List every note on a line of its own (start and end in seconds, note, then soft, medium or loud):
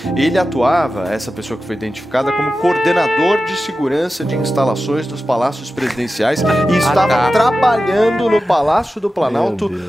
0.04 4.27 D2 soft
0.04 4.26 A2 soft
0.04 4.27 F3 soft
0.04 4.27 C4 soft
0.04 4.27 E4 soft
0.04 4.27 G5 soft
2.22 2.60 G#4 medium
2.58 4.19 A4 loud
4.22 6.35 C3 soft
4.22 6.36 G3 soft
4.27 6.36 D4 soft
4.27 6.36 D#4 soft
4.32 6.40 A#4 medium
6.36 8.41 F2 medium
6.36 8.41 C3 soft
6.36 8.41 G3 soft
6.36 8.41 D4 soft
6.36 8.41 D#4 medium
6.36 8.41 A4 medium
6.43 6.71 D#5 medium
6.69 6.95 D5 medium
6.93 7.23 C5 medium
7.21 7.49 A#4 medium
7.47 7.75 A4 medium
7.73 7.98 G4 medium
7.96 8.26 F4 medium
8.25 8.41 E4 medium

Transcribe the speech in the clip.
Ele atuava, essa pessoa que foi identificada, como coordenador de segurança de instalações dos palácios presidenciais e estava tá. trabalhando no Palácio do Planalto